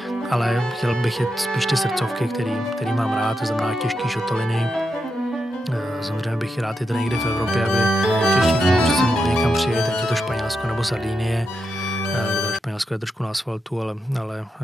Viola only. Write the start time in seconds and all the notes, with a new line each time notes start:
0.01 G3
0.59 F#3
1.15 G3
2.28 B3
2.84 C4
3.41 D4
3.98 G3
4.55 E3
5.14 B3
5.72 D3
6.31 D3
6.90 B3
7.09 D4
7.47 G4
7.66 G4
8.04 A4
8.23 G4
8.42 E4
8.60 F#4
8.79 E4
8.88 D4
8.98 C4
9.07 B3
9.16 G#4
9.73 A4
10.31 G4
10.88 F#4
11.47 G4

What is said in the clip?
ale chtěl bych jet spíš ty srdcovky, který, který mám rád, to znamená těžký šotoliny, Eh, samozřejmě bych rád i tady někde v Evropě, aby čeští fanoušci mohli někam přijet, ať je to Španělsko nebo Sardinie, eh, kde teda Španělsko je trošku na asfaltu, ale, ale